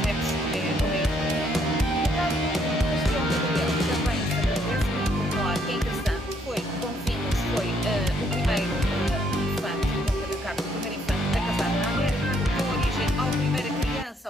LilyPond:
<<
  \new Staff \with { instrumentName = "Lead electric guitar" } { \time 4/4 \key g \minor \tempo 4 = 120 r4. d''8 ees''8. f''8. g''8 | f''4 ees''4 bes'4. r8 | r8 f''16 d''16 cis''16 c''16 bes'16 g'16 f'8 g'4.~ | g'8 r2. r8 |
r8 f''16 d''16 c''16 c''16 bes'16 g'16 f'8 g'4.~ | g'8 r2 bes''8 g''16 d''16 f''16 d''16 | bes'16 c''16 bes'16 f'16 g'16 f'16 r16 d'16 d'2 | }
  \new Staff \with { instrumentName = "Distorted electric guitar" } { \clef bass \time 4/4 \key g \minor <ees bes ees'>1 | <ees bes ees'>1 | <g, d>16 <g, d>8 <bes, f bes>8 <g, d>16 <g, d g>8 <g, d>8 <g, d>8 r8 <d a>16 r16 | r2 <g, d g>8 <bes, f bes>4~ <bes, f bes>16 <g, d>16 |
<g, d>16 <g, d>8 <bes, f bes>8 <g, d>16 <g, d g>8 <g, d>8 <g, d>8 r8 <d a>16 r16 | r2 <g, d g>8 <bes, f bes>4~ <bes, f bes>16 <g, d>16 | <g, d>16 <g, d>8 <bes, f bes>8 <g, d>16 <g, d g>8 <g, d>8 <g, d>8 r8 <d a>16 r16 | }
  \new Staff \with { instrumentName = "Distorted electric guitar" } { \clef bass \time 4/4 \key g \minor <ees bes ees'>1 | <ees bes ees'>1 | r1 | r1 |
r1 | r1 | <g, d>16 <g, d>8 <bes, f bes>8 <g, d>16 <g, d g>8 <g, d>8 <g, d>8 r8 <d a>16 r16 | }
  \new Staff \with { instrumentName = "Overdriven electric guitar" } { \clef bass \time 4/4 \key g \minor <ees bes ees'>2~ <ees bes ees'>8 <ees bes ees'>8 <ees bes ees'>4 | <ees bes ees'>2~ <ees bes ees'>8 <ees bes ees'>8 <ees bes ees'>4 | <g, d>16 <g, d>8 <bes, f bes>8 <g, d>16 <g, d g>8 <g, d>8 <g, d>8 r8 <d a>16 r16 | r2 <g, d g>8 <bes, f bes>4~ <bes, f bes>16 <g, d>16 |
<g, d>16 <g, d>8 <bes, f bes>8 <g, d>16 <g, d g>8 <g, d>8 <g, d>8 r8 <d a>16 r16 | r2 <g, d g>8 <bes, f bes>4~ <bes, f bes>16 <g, d>16 | <g, d>16 <g, d>8 <bes, f bes>8 <g, d>16 <g, d g>8 <g, d>8 <g, d>8 r8 <d a>16 r16 | }
  \new Staff \with { instrumentName = "Picked electric bass" } { \clef bass \time 4/4 \key g \minor ees,4 g,4 ees,4 ees,8 ees,8 | ees,8 ees,8 ees,8 ees,8 ees,4 ees,8 ees,8 | g,,16 g,,8 bes,,8 g,,16 g,,8 g,,8 g,,8 r8 d,16 r16 | r2 g,,8 bes,,4~ bes,,16 g,,16 |
g,,16 g,,8 bes,,8 g,,16 g,,8 g,,8 g,,8 r8 d,16 r16 | r2 g,,8 bes,,4~ bes,,16 g,,16 | g,,16 g,,8 bes,,8 g,,16 g,,8 g,,8 g,,8 r8 d,16 r16 | }
  \new DrumStaff \with { instrumentName = "Drums" } \drummode { \time 4/4 <bd cymr>8 cymr8 <cymr sn>8 <bd cymr>8 <bd cymr>8 cymr8 <cymr sn>8 <bd cymr>8 | <bd cymr>8 cymr8 <cymr sn>8 <bd cymr>8 <bd sn>8 sn8 sn16 sn16 sn16 sn16 | <cymc bd>8 cymr16 bd16 <cymr sn>8 <bd cymr>8 <bd cymr>8 cymr8 <cymr sn>8 <bd cymr>8 | <bd cymr>8 cymr8 <cymr sn>16 sn16 cymr8 <bd cymr>8 <bd cymr>8 <cymr sn>8 cymr8 |
<bd cymr>8 cymr16 <bd sn>16 <cymr sn>8 <bd cymr>8 <bd cymr>8 cymr8 <cymr sn>8 <bd cymr>8 | <bd cymr>8 cymr8 <cymr sn>8 cymr8 <bd cymr>8 <bd cymr>8 <cymr sn>8 cymr8 | <bd cymr>8 cymr16 bd16 <cymr sn>8 <bd cymr>8 <bd cymr>8 cymr8 <cymr sn>8 <bd cymr>8 | }
>>